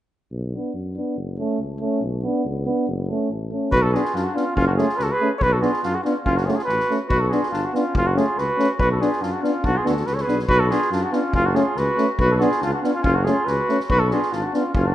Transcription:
0.31 B1
0.53 B3 D4
0.74 F#2
0.96 B3 D4
1.16 F#1
1.38 A3 C#4
1.59 C#2
1.80 A3 C#4
2.01 B1
2.22 B3 D4
2.45 C#2
2.65 B3 D4
2.87 F#1
3.09 A3 C#4
3.29 A1
3.50 A3 C#4
3.72 B1 F#4 B4, kick
3.82 F#4 A4
3.94 B3 D4 F4 G#4, snare
4.05 snare
4.14 F#2 D4 F4, snare
4.24 D4 F#4
4.34 B3 C#4 D4 F4, snare
4.56 F#1 C#4 F4, kick
4.67 D4 F#4
4.76 A3 C#4 F4 G#4, snare
4.89 snare
4.97 C#2 F#4 B4, snare
5.03 A4
5.07 F#4 B4
5.14 G#4
5.20 A3 C#4
5.38 B1 F#4 A4 C#5, kick
5.43 B4
5.52 F#4 A4
5.61 B3 D4 F4 G#4, snare
5.73 snare
5.83 F#2 D4 F4, snare
5.92 F4 F#4 G#4
6.04 B3 C#4 D4 F4, snare
6.25 F#1 C#4 F4, kick
6.37 D4 F#4, snare
6.45 A3 C#4 F4 G#4, snare
6.51 D4 F#4
6.56 F4 G#4, snare
6.64 A1 F#4 B4
6.69 snare
6.80 snare
6.90 A3 C#4, snare
7.08 B1 F#4 B4, kick
7.20 F#4 A4
7.29 B3 D4 F4 G#4, snare
7.43 snare
7.51 G1 D4 F4, snare
7.64 D4 F#4
7.73 B3 C#4 D4 F4, snare
7.94 F#1 C#4 F4, kick
8.06 D4 F#4
8.15 A3 C#4 F4 G#4, snare
8.38 C#2 F#4 B4, snare
8.58 A3 C#4, snare
8.79 B1 F#4 B4, kick
8.91 F#4 A4
9.00 B3 D4 F4 G#4, snare
9.12 snare
9.21 F#2 D4 F4, snare
9.31 D4 F#4
9.41 B3 C#4 D4 F4, snare
9.63 B1 D4 F#4, kick
9.76 F4 G#4
9.84 D2 B3 D4 F#4 A4, snare
9.97 snare
10.06 C#2 F#4 B4, snare
10.13 A4 C#5
10.17 B4, snare
10.23 B3 G#4
10.27 B1 D4, snare
10.39 snare
10.48 B1 F#4 B4, kick
10.60 F#4 A4
10.69 B3 D4 F4 G#4, snare
10.82 snare
10.91 F#2 D4 F4, snare
11.03 D4 F#4
11.12 B3 C#4 D4 F4, snare
11.33 F#1 C#4 F4, kick
11.46 D4 F#4
11.53 A3 C#4 F4 G#4, snare
11.76 C#2 F#4 B4, snare
11.97 A3 C#4, snare
12.19 B1 F#4 B4, kick
12.31 F#4 G#4 A4 B4
12.36 B3 F#4 A4
12.40 D4 F4 G#4, snare
12.51 snare
12.61 C#2 D4 F4, snare
12.74 D4 F#4
12.82 B3 C#4 D4 F4, snare
12.87 C#4 F4
12.92 C#4 F4
13.01 F#1 C#4 F4, kick
13.15 D4 F#4
13.24 A3 C#4 F4 G#4, snare
13.45 C#2 F#4 B4, snare
13.68 A3 C#4, snare
13.80 snare
13.89 B1 F#4 B4, kick
13.99 F#4 A4
14.11 B3 D4 F4 G#4, snare
14.22 snare
14.32 G#1 D4 F4, snare
14.44 D4 F#4
14.53 B3 C#4 D4 F4, snare
14.75 F#1 C#4 F4, kick
14.85 D4 F#4

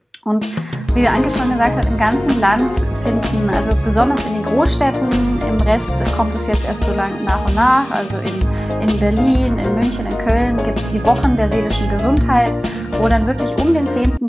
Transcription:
0.41 snare
0.57 high tom
0.73 mid tom
0.88 G#1 G#2 D#3 G#3 C4 G#4 C5 D#5 G#5 C6, kick, closed hi-hat, tambourine
1.17 C4 D#4 G#4 C5, closed hi-hat, tambourine
1.27 C4 D#4 G#4 C5
1.35 A#1, snare, clap, closed hi-hat, tambourine
1.63 C2 C4 D#4 G#4 D#5, closed hi-hat, tambourine
1.82 G#1 G#2 A#3 C4 F4 F#4 D#5 F5 A#5, kick, closed hi-hat, tambourine
2.11 F#1 C4 F4 F#4 A#4, closed hi-hat, tambourine
2.29 G1, snare, clap, closed hi-hat, tambourine
2.58 C4 F4 F#4 G#4, closed hi-hat, tambourine
2.68 C4 F4 F#4 G#4
2.76 G#1 G#2 E3 G#3 C#4 G#4 C#5 E5 G#5 C#6, kick, closed hi-hat, tambourine
3.05 C#4 E4 G#4 C#5, closed hi-hat, tambourine
3.14 C#4 E4 G#4
3.24 C2, snare, clap, closed hi-hat, tambourine
3.52 A#1 C#4 E4 G#4 C#5, snare, closed hi-hat, tambourine
3.71 C#2, kick, closed hi-hat, tambourine
3.99 D#2 C#4 E4 G#4 C#5, closed hi-hat, tambourine
4.18 E2 G#5, snare, clap, closed hi-hat, tambourine
4.46 C#4 E4 G#4 C#5 E5, closed hi-hat, tambourine
4.56 C#4 E4 G#4 C#5
4.65 A#1 A#2 D3 F3 A#3 F4 D5 F5 A#5 D6, kick, closed hi-hat, tambourine
4.93 D4 F4 A#4 D5, closed hi-hat, tambourine
5.03 D4 F4 A#4 C5
5.12 G1, snare, clap, closed hi-hat, tambourine
5.41 G#1 D4 F4 A#4 D5, closed hi-hat, tambourine
5.59 A#1, kick, closed hi-hat, tambourine
5.87 C2 C5 F5, closed hi-hat, tambourine
6.06 D2 G#4 D5, snare, clap, closed hi-hat, tambourine
6.35 F4 A#4, closed hi-hat, tambourine
6.53 D#2 D#3 G#3 G#4 D#5 G#5 D#6, kick, snare, crash
6.82 D#2 A#4 D#5, kick, snare
7.29 D#2 D#5 G#5, kick, snare
7.47 D#2 G3 G4 G5 D#6, kick, snare, crash
7.94 snare
8.10 mid tom
8.26 snare
8.41 G#1 G#2 D#3 G#3 C4 G#4, kick, closed hi-hat
8.69 D#4 G#4 C5 D#5, closed hi-hat
8.88 C2, snare, closed hi-hat
9.16 A#1 D#4 G#4 C5 F5, closed hi-hat
9.26 snare
9.35 G#1 G#2 A#3 F4 F#4, kick, closed hi-hat
9.64 A#1 F4 F#4 A#4 C5, closed hi-hat
9.82 G1, snare, closed hi-hat
10.11 F4 F#4 A#4 D#5, closed hi-hat
10.29 G#1 G#2 E3 G#3 C#4 G#4, kick, closed hi-hat
10.58 C#4 E4 G#4 C#5, closed hi-hat
10.76 A#1, snare, closed hi-hat
11.04 C2 C#4 E4 G#4 C#5, snare, closed hi-hat
11.14 snare
11.23 C#2 D#4, kick, closed hi-hat
11.51 A#1 C#4 E4 G#4 C#5, closed hi-hat
11.70 G#1 G#4, snare, closed hi-hat
11.99 C#2 C#4 E4 G#4 E5, closed hi-hat
12.17 A#1 A#2 F3 A#3 D4 A#4, kick, closed hi-hat
12.45 D4 F4 A#4 D5, closed hi-hat
12.64 D2, snare, closed hi-hat
12.92 C2 D4 F4 A#4 D5, snare, closed hi-hat
13.02 snare
13.11 G#1, kick, closed hi-hat
13.39 A#1 D4 F4 A#4 D5, closed hi-hat
13.57 F2, snare, closed hi-hat
13.86 D4 F4 A#4 C5, closed hi-hat
14.04 D#2 D#3 G#3 D#4, kick, closed hi-hat

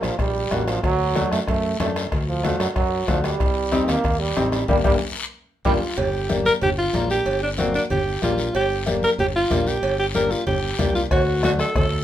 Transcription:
Already playing: G4
0.02 A#1 F3, bombo rim, high timbale, short guiro
0.19 A#1 G3, bombo low, bombo rim, high conga, high timbale, long guiro
0.51 A1 A#3 D4 F#4, bombo rim, high conga, high timbale, low timbale, short guiro
0.67 F3, bombo rim, high timbale, short guiro
0.83 D2 F#3, bombo low, bombo rim, high conga, high timbale, long guiro
1.15 A3 D4 F#4, bombo rim, high conga, high timbale, short guiro
1.32 F#2 A3, bombo rim, high timbale, short guiro
1.48 F#2 A3, bombo low, bombo rim, high conga, high timbale, long guiro
1.80 F#2 A3 D4 A4, bombo rim, high conga, high timbale, low timbale, short guiro
1.96 bombo rim, high timbale, short guiro
2.12 D2, bombo low, bombo rim, high conga, high timbale, long guiro
2.28 F3
2.44 A3 D4 F#4, bombo rim, high conga, high timbale, short guiro
2.60 F#2 F#3, bombo rim, high timbale, short guiro
2.75 F#2 F#3, bombo low, bombo rim, high conga, high timbale, long guiro
3.08 D2 F3 A3 D4 F#4, bombo low, bombo rim, high conga, high timbale, short guiro
3.23 G3, bombo rim, high timbale, short guiro
3.40 C2, bombo low, bombo rim, high conga, high timbale, long guiro
3.72 C4 D#4 G4, bombo rim, high conga, high timbale, short guiro
3.87 D#2 A#3, bombo rim, high timbale, short guiro
4.04 D#2, bombo low, bombo rim, high conga, high timbale, long guiro
4.19 G3
4.37 A1 C4 D#4 G4, bombo rim, high conga, high timbale, short guiro
4.52 G3, bombo rim, high timbale, short guiro
4.68 G1 G3 A#3 D4 G4, bombo low, high conga, high timbale, long guiro
4.84 G1 G3 A#3 D4 G4, bombo low, high conga, high timbale, long guiro
5.65 G1 G3 A#3 D4 F4 G4, bombo low, high conga, high timbale, long guiro
5.97 G1 G4, cowbell, high conga, low conga, long guiro
6.29 A#3 D4 G4, cowbell, high conga, short guiro
6.45 A#4, short guiro
6.61 G1 G4, cowbell, high conga, low conga, long guiro
6.78 F4
6.93 A#1 A#3 D4 A#4, cowbell, high conga, low timbale, short guiro
7.10 G4, short guiro
7.26 G1, cowbell, high conga, long guiro
7.43 D4
7.58 A#3 C4 D4 F#4, cowbell, high conga, short guiro
7.74 D4, short guiro
7.90 G1 G4, cowbell, high conga, low conga, long guiro
8.22 A#1 A#3 D4 F4 G4, cowbell, high conga, low timbale, short guiro
8.38 short guiro
8.54 G1 G4, cowbell, high conga, long guiro
8.86 A#3 D4 G4, cowbell, high conga, short guiro
9.03 A#4, short guiro
9.18 G1 G4, cowbell, high conga, low conga, long guiro
9.36 F4
9.50 A#1 A#3 D4 G4, cowbell, high conga, low conga, low timbale, short guiro
9.67 G4, short guiro
9.82 G1, cowbell, high conga, long guiro
9.99 G4
10.14 A#3 D4 G4 A#4, cowbell, high conga, short guiro
10.31 F4, short guiro
10.46 G1 G4, cowbell, high conga, low conga, long guiro
10.79 C2 A#3 D4 G4, cowbell, high conga, low conga, low timbale, short guiro
10.95 F4, short guiro
11.11 D2 F#4, bombo low, bombo rim, cowbell, high conga, low conga, long guiro
11.43 A3 D4 F#4, bombo rim, cowbell, high conga, short guiro
11.59 A4, bombo rim, short guiro
11.75 D2 A4, bombo low, bombo rim, cowbell, high conga, low conga, long guiro

